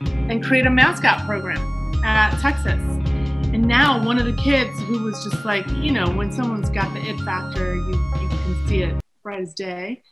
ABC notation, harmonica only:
X:1
M:4/4
L:1/16
Q:"Swing 16ths" 1/4=80
K:Bbm
V:1 name="Harmonica"
z4 f'4 d'2 e'2 f'3 z | z4 f'2 e'2 d'2 e'2 f'3 z | z4 d'2 f'2 e'2 d'4 z2 |]